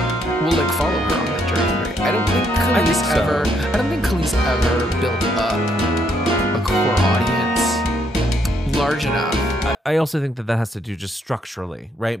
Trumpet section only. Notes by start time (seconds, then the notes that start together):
Already playing: D#4 A#4 C5 F5
0.24 D#4 A#4 C5 F#5
0.53 D#4 A#4 C5 F5
0.81 B3 F4 G#4 D#5
1.40 B3 F4 G#4 C#5
1.57 D#4 G#4 B4 F5
1.98 D#4 A#4 C5 F#5
2.28 F#4 C5 D#5 G#5
2.46 F#4 C5 D#5 A#5
4.34 F4 B4 D#5 G5
4.63 D#4 G#4 B4 F5
4.92 F4 B4 D#5 G5
5.21 D#4 G#4 B4 F5
5.52 D4 G#4 B4 E5
6.11 B3 F4 G#4 D5
6.28 D4 G#4 B4 F5
6.69 D#4 A#4 C5 F#5
6.99 F#4 C5 D#5 G#5
7.17 F#4 C5 D#5 A#5
9.05 F4 A#4 C#5 G#5
9.33 F4 A#4 C#5 G5
9.63 F4 A#4 C#5 G#5